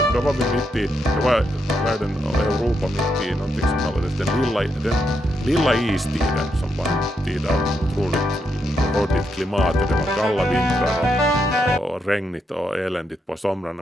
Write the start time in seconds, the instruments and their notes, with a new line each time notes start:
0.09 fingered electric bass G1, bombo low, high conga, long guiro
0.25 high conga
0.39 accordion B3 D4 G4, bombo rim, high conga, short guiro
0.57 short guiro
0.73 fingered electric bass G1, high conga, long guiro
0.89 fingered electric bass D2
1.04 fingered electric bass D2, accordion B3 D4 G4, bombo low, bombo rim, high conga, short guiro
1.21 short guiro
1.37 fingered electric bass G1, bombo low, high conga, long guiro
1.69 accordion B3 D4 G4, bombo rim, high conga, short guiro
1.86 short guiro
2.02 fingered electric bass G1, high conga, long guiro
2.17 fingered electric bass D2
2.33 fingered electric bass D2, accordion B3 D4 G4, bombo low, bombo rim, high conga, short guiro
2.50 short guiro
2.66 fingered electric bass G1, bombo low, high conga, long guiro
2.83 high conga
2.98 accordion B3 D4 A4, bombo rim, high conga, short guiro
3.15 short guiro
3.30 fingered electric bass G1, high conga, long guiro
3.46 fingered electric bass D2
3.61 fingered electric bass D2, accordion B3 D4 G4, bombo low, bombo rim, high conga, short guiro
3.79 high conga, short guiro
3.95 fingered electric bass G1, bombo low, high conga, long guiro
4.27 accordion B3 D4 G4, bombo rim, high conga, short guiro
4.43 short guiro
4.59 fingered electric bass G1, high conga, long guiro
4.75 fingered electric bass D2
4.91 fingered electric bass D2, accordion B3 D4 F#4, bombo low, bombo rim, high conga, short guiro
5.07 high conga, short guiro
5.24 fingered electric bass G1, bombo low, high conga, long guiro
5.41 high conga
5.55 accordion B3 D4 G4, bombo rim, high conga, short guiro
5.72 short guiro
5.87 fingered electric bass G1, bombo rim, high conga, long guiro
6.04 fingered electric bass D2
6.20 fingered electric bass D2, accordion B3 D4 G4, bombo low, bombo rim, high conga, short guiro
6.37 high conga, short guiro
6.52 fingered electric bass G1, bombo low, high conga, long guiro
6.85 accordion B3 D4 G4, bombo rim, high conga, short guiro
7.02 short guiro
7.17 fingered electric bass G1, high conga, long guiro
7.33 fingered electric bass D2
7.48 fingered electric bass D2, accordion B3 D4 G4, bombo low, bombo rim, high conga, short guiro
7.65 high conga, short guiro
7.81 fingered electric bass G1, bombo low, high conga, long guiro
7.98 high conga
8.13 accordion B3 D4 G4, bombo rim, high conga, short guiro
8.30 short guiro
8.45 fingered electric bass G1, high conga, long guiro
8.62 fingered electric bass D2
8.77 fingered electric bass D2, accordion B3 D4 G4, bombo low, bombo rim, high conga, short guiro
8.94 short guiro
9.09 fingered electric bass G1, accordion B3 D4 G4, bombo low, high conga, long guiro
9.58 fingered electric bass G1, accordion B3 D4 G4, bombo low, high conga, long guiro
9.74 fingered electric bass G1, accordion B3 D4 G4, bombo low, high conga, long guiro
9.90 fingered electric bass G1, accordion B3 D4 G4, bombo low, high conga, long guiro
10.06 saxophone section G3
10.22 saxophone section A3
10.36 fingered electric bass G1, saxophone section B3, high conga, long guiro
10.53 fingered electric bass B1, saxophone section B3, high conga
10.70 accordion B3 D4 G4, high conga, short guiro
10.85 saxophone section A3, short guiro
11.02 fingered electric bass B1, saxophone section B3, high conga, low conga, long guiro
11.18 saxophone section D4
11.34 fingered electric bass B1, accordion B3 D4 G4, high conga, short guiro
11.50 saxophone section B3, high conga, short guiro
11.67 fingered electric bass G1, saxophone section B3, high conga, low conga, long guiro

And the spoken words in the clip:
då var vi mitt i, då var världen och Europa mitt i någonting som kallades den lilla, den lilla istiden som var en mm. tid av otroligt råddigt klimat och det var kalla vintrar och, och regnigt och eländigt på somrarna.